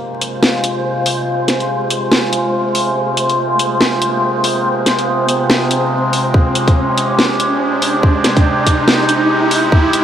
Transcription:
0, 0, Header, 1, 5, 480
1, 0, Start_track
1, 0, Key_signature, -4, "minor"
1, 0, Tempo, 422535
1, 1445, Time_signature, 4, 2, 24, 8
1, 11401, End_track
2, 0, Start_track
2, 0, Title_t, "Synth texture"
2, 0, Program_c, 0, 99
2, 0, Note_on_c, 0, 72, 82
2, 11401, Note_off_c, 0, 72, 0
2, 11401, End_track
3, 0, Start_track
3, 0, Title_t, "Synth drone"
3, 0, Program_c, 1, 95
3, 0, Note_on_c, 1, 48, 75
3, 0, Note_on_c, 1, 56, 69
3, 0, Note_on_c, 1, 65, 83
3, 7159, Note_off_c, 1, 65, 0
3, 7207, Note_on_c, 1, 67, 86
3, 11401, Note_off_c, 1, 48, 0
3, 11401, Note_off_c, 1, 56, 0
3, 11401, Note_off_c, 1, 67, 0
3, 11401, End_track
4, 0, Start_track
4, 0, Title_t, "Riser"
4, 0, Program_c, 2, 103
4, 0, Note_on_c, 2, 60, 75
4, 11401, Note_off_c, 2, 60, 0
4, 11401, End_track
5, 0, Start_track
5, 0, Title_t, "Drums"
5, 243, Note_on_c, 9, 42, 78
5, 357, Note_off_c, 9, 42, 0
5, 484, Note_on_c, 9, 38, 114
5, 597, Note_off_c, 9, 38, 0
5, 724, Note_on_c, 9, 42, 79
5, 837, Note_off_c, 9, 42, 0
5, 1203, Note_on_c, 9, 46, 93
5, 1317, Note_off_c, 9, 46, 0
5, 1683, Note_on_c, 9, 38, 63
5, 1683, Note_on_c, 9, 42, 83
5, 1796, Note_off_c, 9, 38, 0
5, 1796, Note_off_c, 9, 42, 0
5, 1822, Note_on_c, 9, 42, 35
5, 1936, Note_off_c, 9, 42, 0
5, 2163, Note_on_c, 9, 42, 82
5, 2277, Note_off_c, 9, 42, 0
5, 2403, Note_on_c, 9, 38, 122
5, 2516, Note_off_c, 9, 38, 0
5, 2643, Note_on_c, 9, 42, 80
5, 2757, Note_off_c, 9, 42, 0
5, 3123, Note_on_c, 9, 46, 87
5, 3236, Note_off_c, 9, 46, 0
5, 3603, Note_on_c, 9, 42, 80
5, 3717, Note_off_c, 9, 42, 0
5, 3743, Note_on_c, 9, 42, 36
5, 3857, Note_off_c, 9, 42, 0
5, 4083, Note_on_c, 9, 42, 81
5, 4196, Note_off_c, 9, 42, 0
5, 4323, Note_on_c, 9, 38, 120
5, 4437, Note_off_c, 9, 38, 0
5, 4563, Note_on_c, 9, 42, 82
5, 4676, Note_off_c, 9, 42, 0
5, 5043, Note_on_c, 9, 46, 85
5, 5157, Note_off_c, 9, 46, 0
5, 5524, Note_on_c, 9, 38, 63
5, 5524, Note_on_c, 9, 42, 77
5, 5638, Note_off_c, 9, 38, 0
5, 5638, Note_off_c, 9, 42, 0
5, 5664, Note_on_c, 9, 42, 36
5, 5778, Note_off_c, 9, 42, 0
5, 6004, Note_on_c, 9, 42, 77
5, 6118, Note_off_c, 9, 42, 0
5, 6244, Note_on_c, 9, 38, 120
5, 6357, Note_off_c, 9, 38, 0
5, 6484, Note_on_c, 9, 42, 76
5, 6597, Note_off_c, 9, 42, 0
5, 6964, Note_on_c, 9, 46, 83
5, 7078, Note_off_c, 9, 46, 0
5, 7205, Note_on_c, 9, 36, 114
5, 7318, Note_off_c, 9, 36, 0
5, 7444, Note_on_c, 9, 42, 76
5, 7558, Note_off_c, 9, 42, 0
5, 7584, Note_on_c, 9, 36, 101
5, 7584, Note_on_c, 9, 42, 35
5, 7698, Note_off_c, 9, 36, 0
5, 7698, Note_off_c, 9, 42, 0
5, 7924, Note_on_c, 9, 42, 80
5, 8038, Note_off_c, 9, 42, 0
5, 8164, Note_on_c, 9, 38, 117
5, 8277, Note_off_c, 9, 38, 0
5, 8404, Note_on_c, 9, 42, 77
5, 8518, Note_off_c, 9, 42, 0
5, 8884, Note_on_c, 9, 46, 88
5, 8997, Note_off_c, 9, 46, 0
5, 9125, Note_on_c, 9, 36, 108
5, 9239, Note_off_c, 9, 36, 0
5, 9365, Note_on_c, 9, 38, 62
5, 9365, Note_on_c, 9, 42, 76
5, 9478, Note_off_c, 9, 38, 0
5, 9478, Note_off_c, 9, 42, 0
5, 9504, Note_on_c, 9, 36, 100
5, 9504, Note_on_c, 9, 42, 34
5, 9617, Note_off_c, 9, 42, 0
5, 9618, Note_off_c, 9, 36, 0
5, 9844, Note_on_c, 9, 42, 77
5, 9845, Note_on_c, 9, 36, 61
5, 9958, Note_off_c, 9, 36, 0
5, 9958, Note_off_c, 9, 42, 0
5, 10084, Note_on_c, 9, 38, 117
5, 10197, Note_off_c, 9, 38, 0
5, 10324, Note_on_c, 9, 42, 75
5, 10437, Note_off_c, 9, 42, 0
5, 10805, Note_on_c, 9, 46, 92
5, 10918, Note_off_c, 9, 46, 0
5, 11045, Note_on_c, 9, 36, 110
5, 11158, Note_off_c, 9, 36, 0
5, 11284, Note_on_c, 9, 42, 80
5, 11398, Note_off_c, 9, 42, 0
5, 11401, End_track
0, 0, End_of_file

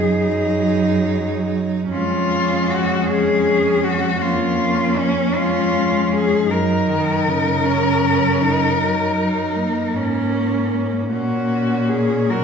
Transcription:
0, 0, Header, 1, 5, 480
1, 0, Start_track
1, 0, Key_signature, 6, "major"
1, 0, Tempo, 766284
1, 1206, Time_signature, 12, 3, 24, 8
1, 5519, Tempo, 779221
1, 7749, End_track
2, 0, Start_track
2, 0, Title_t, "Cello"
2, 0, Program_c, 0, 42
2, 0, Note_on_c, 0, 68, 94
2, 940, Note_off_c, 0, 68, 0
2, 1211, Note_on_c, 0, 65, 95
2, 1691, Note_on_c, 0, 66, 96
2, 1700, Note_off_c, 0, 65, 0
2, 1931, Note_off_c, 0, 66, 0
2, 1937, Note_on_c, 0, 68, 96
2, 2405, Note_on_c, 0, 66, 96
2, 2414, Note_off_c, 0, 68, 0
2, 2639, Note_on_c, 0, 65, 91
2, 2648, Note_off_c, 0, 66, 0
2, 3120, Note_on_c, 0, 61, 87
2, 3129, Note_off_c, 0, 65, 0
2, 3356, Note_on_c, 0, 65, 94
2, 3365, Note_off_c, 0, 61, 0
2, 3835, Note_on_c, 0, 68, 93
2, 3845, Note_off_c, 0, 65, 0
2, 4074, Note_on_c, 0, 70, 95
2, 4084, Note_off_c, 0, 68, 0
2, 6705, Note_off_c, 0, 70, 0
2, 6932, Note_on_c, 0, 66, 76
2, 7417, Note_on_c, 0, 68, 83
2, 7426, Note_off_c, 0, 66, 0
2, 7667, Note_on_c, 0, 70, 87
2, 7676, Note_off_c, 0, 68, 0
2, 7749, Note_off_c, 0, 70, 0
2, 7749, End_track
3, 0, Start_track
3, 0, Title_t, "Cello"
3, 0, Program_c, 1, 42
3, 0, Note_on_c, 1, 63, 66
3, 1192, Note_off_c, 1, 63, 0
3, 1196, Note_on_c, 1, 61, 61
3, 2614, Note_off_c, 1, 61, 0
3, 2640, Note_on_c, 1, 61, 67
3, 4048, Note_off_c, 1, 61, 0
3, 4062, Note_on_c, 1, 63, 62
3, 4794, Note_on_c, 1, 61, 64
3, 4803, Note_off_c, 1, 63, 0
3, 5034, Note_off_c, 1, 61, 0
3, 5037, Note_on_c, 1, 61, 61
3, 5270, Note_on_c, 1, 63, 64
3, 5279, Note_off_c, 1, 61, 0
3, 5511, Note_off_c, 1, 63, 0
3, 5515, Note_on_c, 1, 63, 58
3, 6228, Note_on_c, 1, 61, 55
3, 6237, Note_off_c, 1, 63, 0
3, 6937, Note_off_c, 1, 61, 0
3, 6940, Note_on_c, 1, 61, 54
3, 7669, Note_on_c, 1, 66, 56
3, 7678, Note_off_c, 1, 61, 0
3, 7749, Note_off_c, 1, 66, 0
3, 7749, End_track
4, 0, Start_track
4, 0, Title_t, "Cello"
4, 0, Program_c, 2, 42
4, 0, Note_on_c, 2, 54, 69
4, 1205, Note_on_c, 2, 56, 68
4, 1214, Note_off_c, 2, 54, 0
4, 2638, Note_on_c, 2, 58, 64
4, 2647, Note_off_c, 2, 56, 0
4, 3360, Note_on_c, 2, 56, 63
4, 3370, Note_off_c, 2, 58, 0
4, 4067, Note_on_c, 2, 54, 66
4, 4076, Note_off_c, 2, 56, 0
4, 4311, Note_on_c, 2, 51, 68
4, 4320, Note_off_c, 2, 54, 0
4, 4552, Note_on_c, 2, 49, 67
4, 4562, Note_off_c, 2, 51, 0
4, 5512, Note_off_c, 2, 49, 0
4, 5515, Note_on_c, 2, 54, 68
4, 5749, Note_off_c, 2, 54, 0
4, 5757, Note_on_c, 2, 54, 65
4, 5986, Note_on_c, 2, 58, 63
4, 5995, Note_off_c, 2, 54, 0
4, 6928, Note_off_c, 2, 58, 0
4, 6932, Note_on_c, 2, 58, 59
4, 7664, Note_on_c, 2, 54, 56
4, 7673, Note_off_c, 2, 58, 0
4, 7749, Note_off_c, 2, 54, 0
4, 7749, End_track
5, 0, Start_track
5, 0, Title_t, "Cello"
5, 0, Program_c, 3, 42
5, 0, Note_on_c, 3, 42, 75
5, 1202, Note_off_c, 3, 42, 0
5, 1205, Note_on_c, 3, 41, 69
5, 4050, Note_off_c, 3, 41, 0
5, 4074, Note_on_c, 3, 42, 65
5, 6206, Note_off_c, 3, 42, 0
5, 6231, Note_on_c, 3, 44, 58
5, 6940, Note_on_c, 3, 46, 62
5, 6949, Note_off_c, 3, 44, 0
5, 7749, Note_off_c, 3, 46, 0
5, 7749, End_track
0, 0, End_of_file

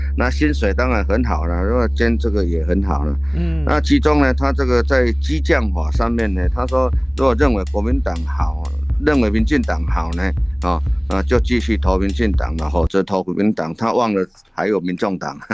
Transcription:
0, 0, Header, 1, 3, 480
1, 0, Start_track
1, 0, Tempo, 491803
1, 44, Time_signature, 4, 2, 24, 8
1, 12559, End_track
2, 0, Start_track
2, 0, Title_t, "Sub bass"
2, 0, Program_c, 0, 38
2, 0, Note_on_c, 0, 37, 88
2, 5781, Note_off_c, 0, 37, 0
2, 5803, Note_on_c, 0, 37, 92
2, 12559, Note_off_c, 0, 37, 0
2, 12559, End_track
3, 0, Start_track
3, 0, Title_t, "Drums"
3, 5804, Note_on_c, 9, 36, 113
3, 5901, Note_off_c, 9, 36, 0
3, 6044, Note_on_c, 9, 42, 85
3, 6142, Note_off_c, 9, 42, 0
3, 6284, Note_on_c, 9, 36, 105
3, 6381, Note_off_c, 9, 36, 0
3, 6524, Note_on_c, 9, 42, 82
3, 6622, Note_off_c, 9, 42, 0
3, 6763, Note_on_c, 9, 36, 116
3, 6861, Note_off_c, 9, 36, 0
3, 7004, Note_on_c, 9, 42, 80
3, 7102, Note_off_c, 9, 42, 0
3, 7244, Note_on_c, 9, 36, 104
3, 7341, Note_off_c, 9, 36, 0
3, 7484, Note_on_c, 9, 42, 85
3, 7581, Note_off_c, 9, 42, 0
3, 7724, Note_on_c, 9, 36, 119
3, 7821, Note_off_c, 9, 36, 0
3, 7964, Note_on_c, 9, 42, 86
3, 8061, Note_off_c, 9, 42, 0
3, 8204, Note_on_c, 9, 36, 107
3, 8301, Note_off_c, 9, 36, 0
3, 8444, Note_on_c, 9, 42, 86
3, 8542, Note_off_c, 9, 42, 0
3, 8684, Note_on_c, 9, 36, 121
3, 8781, Note_off_c, 9, 36, 0
3, 8924, Note_on_c, 9, 42, 84
3, 9022, Note_off_c, 9, 42, 0
3, 9164, Note_on_c, 9, 36, 110
3, 9262, Note_off_c, 9, 36, 0
3, 9404, Note_on_c, 9, 42, 85
3, 9502, Note_off_c, 9, 42, 0
3, 9644, Note_on_c, 9, 36, 124
3, 9742, Note_off_c, 9, 36, 0
3, 9884, Note_on_c, 9, 42, 88
3, 9981, Note_off_c, 9, 42, 0
3, 10124, Note_on_c, 9, 36, 110
3, 10221, Note_off_c, 9, 36, 0
3, 10364, Note_on_c, 9, 42, 84
3, 10462, Note_off_c, 9, 42, 0
3, 10604, Note_on_c, 9, 36, 122
3, 10701, Note_off_c, 9, 36, 0
3, 10844, Note_on_c, 9, 42, 88
3, 10941, Note_off_c, 9, 42, 0
3, 11084, Note_on_c, 9, 36, 107
3, 11181, Note_off_c, 9, 36, 0
3, 11324, Note_on_c, 9, 42, 88
3, 11421, Note_off_c, 9, 42, 0
3, 11563, Note_on_c, 9, 36, 120
3, 11661, Note_off_c, 9, 36, 0
3, 11804, Note_on_c, 9, 42, 86
3, 11901, Note_off_c, 9, 42, 0
3, 12043, Note_on_c, 9, 36, 113
3, 12141, Note_off_c, 9, 36, 0
3, 12284, Note_on_c, 9, 42, 84
3, 12382, Note_off_c, 9, 42, 0
3, 12524, Note_on_c, 9, 36, 121
3, 12559, Note_off_c, 9, 36, 0
3, 12559, End_track
0, 0, End_of_file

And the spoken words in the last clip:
那薪水当然很好了，如果兼这个也很好了。嗯，那其中呢，他这个在激将法上面呢，他说如果认为国民党好，认为民进党好呢，啊。啊，就继续投民进党了，或者投国民党，他忘了还有民众党。